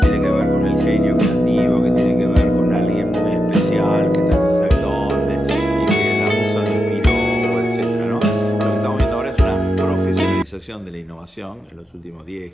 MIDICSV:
0, 0, Header, 1, 6, 480
1, 0, Start_track
1, 0, Tempo, 780234
1, 18, Time_signature, 12, 3, 24, 8
1, 6412, End_track
2, 0, Start_track
2, 0, Title_t, "Tonewheel organ"
2, 0, Program_c, 0, 16
2, 10, Note_on_c, 0, 63, 56
2, 15, Note_on_c, 0, 53, 48
2, 18, Note_on_c, 0, 59, 60
2, 25, Note_on_c, 0, 75, 91
2, 133, Note_off_c, 0, 75, 0
2, 146, Note_on_c, 0, 73, 91
2, 254, Note_off_c, 0, 73, 0
2, 266, Note_on_c, 0, 71, 94
2, 374, Note_off_c, 0, 71, 0
2, 385, Note_on_c, 0, 68, 89
2, 493, Note_off_c, 0, 68, 0
2, 505, Note_on_c, 0, 64, 91
2, 713, Note_on_c, 0, 58, 62
2, 735, Note_off_c, 0, 64, 0
2, 737, Note_off_c, 0, 59, 0
2, 741, Note_off_c, 0, 58, 0
2, 745, Note_on_c, 0, 59, 89
2, 1677, Note_off_c, 0, 59, 0
2, 1928, Note_on_c, 0, 68, 65
2, 1953, Note_off_c, 0, 68, 0
2, 1954, Note_on_c, 0, 69, 91
2, 2179, Note_off_c, 0, 69, 0
2, 2190, Note_on_c, 0, 71, 92
2, 2650, Note_off_c, 0, 71, 0
2, 2659, Note_on_c, 0, 68, 89
2, 2660, Note_on_c, 0, 73, 95
2, 2869, Note_off_c, 0, 63, 0
2, 2872, Note_off_c, 0, 53, 0
2, 2882, Note_off_c, 0, 68, 0
2, 2892, Note_off_c, 0, 73, 0
2, 2894, Note_on_c, 0, 64, 63
2, 2895, Note_on_c, 0, 58, 67
2, 2898, Note_on_c, 0, 80, 64
2, 5749, Note_off_c, 0, 58, 0
2, 5749, Note_off_c, 0, 64, 0
2, 5750, Note_off_c, 0, 80, 0
2, 5763, Note_on_c, 0, 58, 65
2, 5765, Note_on_c, 0, 64, 61
2, 5769, Note_on_c, 0, 80, 66
2, 6412, Note_off_c, 0, 58, 0
2, 6412, Note_off_c, 0, 64, 0
2, 6412, Note_off_c, 0, 80, 0
2, 6412, End_track
3, 0, Start_track
3, 0, Title_t, "Upright piano"
3, 0, Program_c, 1, 0
3, 10, Note_on_c, 1, 65, 60
3, 12, Note_on_c, 1, 71, 56
3, 16, Note_on_c, 1, 75, 73
3, 194, Note_off_c, 1, 65, 0
3, 195, Note_off_c, 1, 71, 0
3, 197, Note_off_c, 1, 75, 0
3, 249, Note_on_c, 1, 65, 57
3, 251, Note_on_c, 1, 71, 51
3, 254, Note_on_c, 1, 77, 59
3, 433, Note_off_c, 1, 65, 0
3, 435, Note_off_c, 1, 71, 0
3, 436, Note_off_c, 1, 77, 0
3, 488, Note_on_c, 1, 65, 52
3, 490, Note_on_c, 1, 71, 47
3, 493, Note_on_c, 1, 75, 53
3, 673, Note_off_c, 1, 65, 0
3, 674, Note_off_c, 1, 71, 0
3, 675, Note_off_c, 1, 75, 0
3, 723, Note_on_c, 1, 65, 58
3, 727, Note_on_c, 1, 71, 51
3, 731, Note_on_c, 1, 75, 56
3, 910, Note_off_c, 1, 65, 0
3, 912, Note_off_c, 1, 71, 0
3, 914, Note_off_c, 1, 75, 0
3, 962, Note_on_c, 1, 65, 54
3, 967, Note_on_c, 1, 71, 54
3, 970, Note_on_c, 1, 75, 64
3, 1150, Note_off_c, 1, 65, 0
3, 1152, Note_off_c, 1, 71, 0
3, 1154, Note_off_c, 1, 75, 0
3, 1200, Note_on_c, 1, 65, 52
3, 1204, Note_on_c, 1, 71, 49
3, 1210, Note_on_c, 1, 75, 61
3, 1389, Note_off_c, 1, 65, 0
3, 1391, Note_off_c, 1, 71, 0
3, 1394, Note_off_c, 1, 75, 0
3, 1441, Note_on_c, 1, 65, 66
3, 1447, Note_on_c, 1, 71, 53
3, 1451, Note_on_c, 1, 75, 72
3, 1630, Note_off_c, 1, 65, 0
3, 1633, Note_off_c, 1, 71, 0
3, 1634, Note_off_c, 1, 75, 0
3, 1687, Note_on_c, 1, 65, 68
3, 1690, Note_on_c, 1, 71, 57
3, 1693, Note_on_c, 1, 77, 69
3, 1872, Note_off_c, 1, 65, 0
3, 1874, Note_off_c, 1, 71, 0
3, 1876, Note_off_c, 1, 77, 0
3, 1931, Note_on_c, 1, 65, 56
3, 1931, Note_on_c, 1, 71, 49
3, 1938, Note_on_c, 1, 75, 60
3, 2114, Note_off_c, 1, 65, 0
3, 2115, Note_off_c, 1, 71, 0
3, 2118, Note_off_c, 1, 75, 0
3, 2173, Note_on_c, 1, 65, 54
3, 2176, Note_on_c, 1, 71, 50
3, 2177, Note_on_c, 1, 75, 57
3, 2355, Note_off_c, 1, 65, 0
3, 2357, Note_off_c, 1, 71, 0
3, 2358, Note_off_c, 1, 75, 0
3, 2413, Note_on_c, 1, 65, 54
3, 2418, Note_on_c, 1, 71, 54
3, 2420, Note_on_c, 1, 75, 59
3, 2595, Note_off_c, 1, 65, 0
3, 2598, Note_off_c, 1, 71, 0
3, 2599, Note_off_c, 1, 75, 0
3, 2650, Note_on_c, 1, 65, 56
3, 2654, Note_on_c, 1, 71, 50
3, 2656, Note_on_c, 1, 77, 56
3, 2834, Note_off_c, 1, 65, 0
3, 2836, Note_off_c, 1, 71, 0
3, 2837, Note_off_c, 1, 77, 0
3, 2887, Note_on_c, 1, 64, 58
3, 2893, Note_on_c, 1, 68, 53
3, 2897, Note_on_c, 1, 70, 61
3, 3072, Note_off_c, 1, 64, 0
3, 3075, Note_off_c, 1, 68, 0
3, 3077, Note_off_c, 1, 70, 0
3, 3134, Note_on_c, 1, 64, 64
3, 3140, Note_on_c, 1, 68, 60
3, 3140, Note_on_c, 1, 70, 73
3, 3316, Note_off_c, 1, 64, 0
3, 3319, Note_off_c, 1, 68, 0
3, 3319, Note_off_c, 1, 70, 0
3, 3373, Note_on_c, 1, 64, 47
3, 3374, Note_on_c, 1, 68, 43
3, 3380, Note_on_c, 1, 70, 50
3, 3555, Note_off_c, 1, 64, 0
3, 3555, Note_off_c, 1, 68, 0
3, 3559, Note_off_c, 1, 70, 0
3, 3605, Note_on_c, 1, 64, 52
3, 3610, Note_on_c, 1, 68, 48
3, 3614, Note_on_c, 1, 70, 53
3, 3791, Note_off_c, 1, 64, 0
3, 3794, Note_off_c, 1, 68, 0
3, 3796, Note_off_c, 1, 70, 0
3, 3849, Note_on_c, 1, 64, 53
3, 3855, Note_on_c, 1, 68, 47
3, 3857, Note_on_c, 1, 70, 57
3, 4033, Note_off_c, 1, 64, 0
3, 4036, Note_off_c, 1, 68, 0
3, 4037, Note_off_c, 1, 70, 0
3, 4089, Note_on_c, 1, 64, 50
3, 4093, Note_on_c, 1, 68, 45
3, 4097, Note_on_c, 1, 70, 53
3, 4273, Note_off_c, 1, 64, 0
3, 4275, Note_off_c, 1, 68, 0
3, 4277, Note_off_c, 1, 70, 0
3, 4326, Note_on_c, 1, 64, 48
3, 4331, Note_on_c, 1, 68, 45
3, 4335, Note_on_c, 1, 70, 55
3, 4511, Note_off_c, 1, 64, 0
3, 4513, Note_off_c, 1, 68, 0
3, 4515, Note_off_c, 1, 70, 0
3, 4567, Note_on_c, 1, 64, 53
3, 4571, Note_on_c, 1, 68, 44
3, 4574, Note_on_c, 1, 70, 55
3, 4751, Note_off_c, 1, 64, 0
3, 4753, Note_off_c, 1, 68, 0
3, 4755, Note_off_c, 1, 70, 0
3, 4806, Note_on_c, 1, 64, 46
3, 4811, Note_on_c, 1, 68, 47
3, 4813, Note_on_c, 1, 70, 57
3, 4991, Note_off_c, 1, 64, 0
3, 4993, Note_off_c, 1, 68, 0
3, 4995, Note_off_c, 1, 70, 0
3, 5045, Note_on_c, 1, 64, 62
3, 5048, Note_on_c, 1, 68, 55
3, 5053, Note_on_c, 1, 73, 64
3, 5230, Note_off_c, 1, 64, 0
3, 5232, Note_off_c, 1, 68, 0
3, 5234, Note_off_c, 1, 73, 0
3, 5286, Note_on_c, 1, 64, 64
3, 5288, Note_on_c, 1, 68, 57
3, 5293, Note_on_c, 1, 73, 65
3, 5471, Note_off_c, 1, 64, 0
3, 5471, Note_off_c, 1, 68, 0
3, 5474, Note_off_c, 1, 73, 0
3, 5530, Note_on_c, 1, 64, 65
3, 5534, Note_on_c, 1, 68, 52
3, 5539, Note_on_c, 1, 70, 72
3, 5713, Note_off_c, 1, 64, 0
3, 5715, Note_off_c, 1, 68, 0
3, 5717, Note_off_c, 1, 70, 0
3, 5774, Note_on_c, 1, 64, 74
3, 5779, Note_on_c, 1, 68, 62
3, 5781, Note_on_c, 1, 70, 78
3, 5954, Note_off_c, 1, 64, 0
3, 5957, Note_off_c, 1, 68, 0
3, 5958, Note_off_c, 1, 70, 0
3, 6016, Note_on_c, 1, 64, 60
3, 6021, Note_on_c, 1, 68, 60
3, 6026, Note_on_c, 1, 70, 69
3, 6195, Note_off_c, 1, 64, 0
3, 6198, Note_off_c, 1, 68, 0
3, 6200, Note_off_c, 1, 70, 0
3, 6251, Note_on_c, 1, 64, 51
3, 6254, Note_on_c, 1, 68, 45
3, 6261, Note_on_c, 1, 70, 55
3, 6412, Note_off_c, 1, 64, 0
3, 6412, Note_off_c, 1, 68, 0
3, 6412, Note_off_c, 1, 70, 0
3, 6412, End_track
4, 0, Start_track
4, 0, Title_t, "Lead electric guitar"
4, 0, Program_c, 2, 29
4, 3389, Note_on_c, 2, 64, 82
4, 3616, Note_off_c, 2, 64, 0
4, 3635, Note_on_c, 2, 66, 74
4, 3859, Note_off_c, 2, 66, 0
4, 3877, Note_on_c, 2, 69, 71
4, 4332, Note_off_c, 2, 69, 0
4, 4350, Note_on_c, 2, 66, 88
4, 4809, Note_off_c, 2, 66, 0
4, 6274, Note_on_c, 2, 64, 92
4, 6412, Note_off_c, 2, 64, 0
4, 6412, End_track
5, 0, Start_track
5, 0, Title_t, "Tuba"
5, 0, Program_c, 3, 58
5, 13, Note_on_c, 3, 37, 86
5, 714, Note_off_c, 3, 37, 0
5, 739, Note_on_c, 3, 35, 93
5, 1437, Note_off_c, 3, 35, 0
5, 1454, Note_on_c, 3, 34, 84
5, 2154, Note_off_c, 3, 34, 0
5, 2172, Note_on_c, 3, 32, 93
5, 2713, Note_off_c, 3, 32, 0
5, 2896, Note_on_c, 3, 37, 80
5, 3595, Note_off_c, 3, 37, 0
5, 3614, Note_on_c, 3, 44, 92
5, 4313, Note_off_c, 3, 44, 0
5, 4334, Note_on_c, 3, 46, 79
5, 5033, Note_off_c, 3, 46, 0
5, 5057, Note_on_c, 3, 44, 90
5, 5594, Note_off_c, 3, 44, 0
5, 5776, Note_on_c, 3, 42, 78
5, 6412, Note_off_c, 3, 42, 0
5, 6412, End_track
6, 0, Start_track
6, 0, Title_t, "Drums"
6, 14, Note_on_c, 9, 42, 77
6, 15, Note_on_c, 9, 36, 101
6, 75, Note_off_c, 9, 42, 0
6, 76, Note_off_c, 9, 36, 0
6, 495, Note_on_c, 9, 42, 64
6, 556, Note_off_c, 9, 42, 0
6, 734, Note_on_c, 9, 42, 71
6, 746, Note_on_c, 9, 38, 104
6, 796, Note_off_c, 9, 42, 0
6, 808, Note_off_c, 9, 38, 0
6, 1217, Note_on_c, 9, 42, 59
6, 1279, Note_off_c, 9, 42, 0
6, 1455, Note_on_c, 9, 36, 110
6, 1455, Note_on_c, 9, 42, 75
6, 1516, Note_off_c, 9, 36, 0
6, 1516, Note_off_c, 9, 42, 0
6, 1931, Note_on_c, 9, 42, 58
6, 1992, Note_off_c, 9, 42, 0
6, 2172, Note_on_c, 9, 42, 76
6, 2184, Note_on_c, 9, 38, 105
6, 2233, Note_off_c, 9, 42, 0
6, 2245, Note_off_c, 9, 38, 0
6, 2654, Note_on_c, 9, 42, 58
6, 2655, Note_on_c, 9, 36, 72
6, 2715, Note_off_c, 9, 42, 0
6, 2717, Note_off_c, 9, 36, 0
6, 2896, Note_on_c, 9, 36, 93
6, 2897, Note_on_c, 9, 51, 79
6, 2958, Note_off_c, 9, 36, 0
6, 2958, Note_off_c, 9, 51, 0
6, 3135, Note_on_c, 9, 51, 55
6, 3197, Note_off_c, 9, 51, 0
6, 3376, Note_on_c, 9, 51, 66
6, 3437, Note_off_c, 9, 51, 0
6, 3613, Note_on_c, 9, 51, 76
6, 3625, Note_on_c, 9, 38, 98
6, 3675, Note_off_c, 9, 51, 0
6, 3686, Note_off_c, 9, 38, 0
6, 3855, Note_on_c, 9, 51, 55
6, 3916, Note_off_c, 9, 51, 0
6, 4096, Note_on_c, 9, 51, 54
6, 4108, Note_on_c, 9, 38, 28
6, 4158, Note_off_c, 9, 51, 0
6, 4170, Note_off_c, 9, 38, 0
6, 4331, Note_on_c, 9, 51, 74
6, 4334, Note_on_c, 9, 36, 104
6, 4393, Note_off_c, 9, 51, 0
6, 4396, Note_off_c, 9, 36, 0
6, 4572, Note_on_c, 9, 51, 56
6, 4633, Note_off_c, 9, 51, 0
6, 4813, Note_on_c, 9, 51, 55
6, 4874, Note_off_c, 9, 51, 0
6, 5053, Note_on_c, 9, 51, 72
6, 5064, Note_on_c, 9, 38, 93
6, 5114, Note_off_c, 9, 51, 0
6, 5126, Note_off_c, 9, 38, 0
6, 5295, Note_on_c, 9, 51, 53
6, 5356, Note_off_c, 9, 51, 0
6, 5534, Note_on_c, 9, 51, 51
6, 5536, Note_on_c, 9, 36, 67
6, 5596, Note_off_c, 9, 51, 0
6, 5597, Note_off_c, 9, 36, 0
6, 5771, Note_on_c, 9, 51, 70
6, 5775, Note_on_c, 9, 36, 99
6, 5833, Note_off_c, 9, 51, 0
6, 5837, Note_off_c, 9, 36, 0
6, 6013, Note_on_c, 9, 51, 53
6, 6075, Note_off_c, 9, 51, 0
6, 6257, Note_on_c, 9, 51, 62
6, 6318, Note_off_c, 9, 51, 0
6, 6412, End_track
0, 0, End_of_file